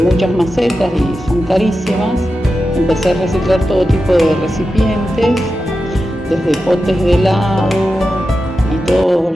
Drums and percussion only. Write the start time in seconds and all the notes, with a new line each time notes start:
0.11 kick, shaker
0.41 shaker
0.70 finger snap, shaker
0.98 kick, shaker
1.14 shaker
1.28 kick, shaker
1.58 shaker
1.72 shaker
1.87 finger snap, shaker
2.17 shaker
2.45 kick, shaker
2.74 shaker
3.03 finger snap, shaker
3.32 shaker
3.61 kick, shaker
3.90 kick, shaker
4.05 shaker
4.20 finger snap, shaker
4.50 shaker
4.78 kick, shaker
5.07 shaker
5.37 finger snap, shaker
5.66 shaker
5.95 kick, shaker
6.25 shaker
6.54 finger snap, shaker
6.84 shaker
6.99 shaker
7.13 kick, shaker
7.42 shaker
7.71 finger snap, shaker
8.01 shaker
8.29 kick, shaker
8.59 kick, shaker
8.88 finger snap, shaker